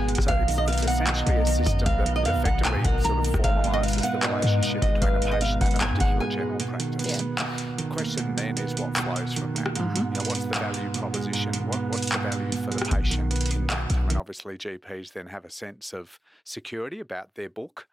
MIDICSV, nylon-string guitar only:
0, 0, Header, 1, 2, 480
1, 0, Start_track
1, 0, Tempo, 394737
1, 342, Time_signature, 4, 2, 24, 8
1, 17264, End_track
2, 0, Start_track
2, 0, Title_t, "Nylon-string guitar"
2, 0, Program_c, 0, 24
2, 342, Note_on_c, 0, 77, 103
2, 681, Note_off_c, 0, 77, 0
2, 703, Note_on_c, 0, 75, 89
2, 809, Note_off_c, 0, 75, 0
2, 823, Note_on_c, 0, 77, 95
2, 1034, Note_off_c, 0, 77, 0
2, 1062, Note_on_c, 0, 78, 88
2, 1973, Note_off_c, 0, 78, 0
2, 2023, Note_on_c, 0, 75, 85
2, 2234, Note_off_c, 0, 75, 0
2, 2262, Note_on_c, 0, 77, 103
2, 2600, Note_off_c, 0, 77, 0
2, 2623, Note_on_c, 0, 75, 83
2, 2728, Note_off_c, 0, 75, 0
2, 2742, Note_on_c, 0, 77, 90
2, 2954, Note_off_c, 0, 77, 0
2, 2982, Note_on_c, 0, 78, 83
2, 3194, Note_off_c, 0, 78, 0
2, 3222, Note_on_c, 0, 80, 89
2, 3434, Note_off_c, 0, 80, 0
2, 3464, Note_on_c, 0, 78, 81
2, 3675, Note_off_c, 0, 78, 0
2, 3700, Note_on_c, 0, 82, 84
2, 3913, Note_off_c, 0, 82, 0
2, 4183, Note_on_c, 0, 77, 96
2, 4521, Note_off_c, 0, 77, 0
2, 4542, Note_on_c, 0, 75, 101
2, 4648, Note_off_c, 0, 75, 0
2, 4661, Note_on_c, 0, 77, 89
2, 4873, Note_off_c, 0, 77, 0
2, 4903, Note_on_c, 0, 78, 80
2, 5814, Note_off_c, 0, 78, 0
2, 5862, Note_on_c, 0, 75, 85
2, 6074, Note_off_c, 0, 75, 0
2, 6102, Note_on_c, 0, 77, 102
2, 6440, Note_off_c, 0, 77, 0
2, 6463, Note_on_c, 0, 75, 87
2, 6568, Note_off_c, 0, 75, 0
2, 6585, Note_on_c, 0, 77, 86
2, 6795, Note_off_c, 0, 77, 0
2, 6823, Note_on_c, 0, 78, 82
2, 7034, Note_off_c, 0, 78, 0
2, 7063, Note_on_c, 0, 80, 84
2, 7275, Note_off_c, 0, 80, 0
2, 7301, Note_on_c, 0, 78, 74
2, 7513, Note_off_c, 0, 78, 0
2, 7543, Note_on_c, 0, 80, 78
2, 7755, Note_off_c, 0, 80, 0
2, 17264, End_track
0, 0, End_of_file